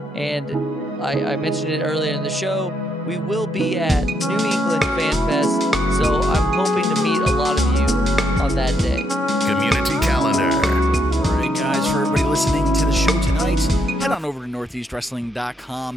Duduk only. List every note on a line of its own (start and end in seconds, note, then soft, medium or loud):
4.21 5.15 C#4 loud
5.14 5.75 E4 loud
5.74 6.37 F#4 loud
6.35 6.96 G#4 loud
6.96 7.53 F#4 loud
7.57 7.67 C#4 medium
7.65 7.76 B3 medium
7.74 8.49 C#4 medium
9.10 10.02 C#4 loud
10.01 10.61 E4 loud
10.62 11.08 F#4 loud
11.08 11.25 E4 medium
11.08 11.13 F#4 medium
11.24 11.75 D#4 loud
11.73 11.87 C#4 medium
11.85 12.18 D#4 loud
12.16 13.39 E4 loud
14.01 14.14 C#4 medium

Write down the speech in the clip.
And I, I mentioned it earlier in the show. We will be at New England Fan Fest, so I'm hoping to meet a lot of you on that day. Community calendar. Right, guys, for everybody listening to the show tonight, head on over to northeastwrestling.com.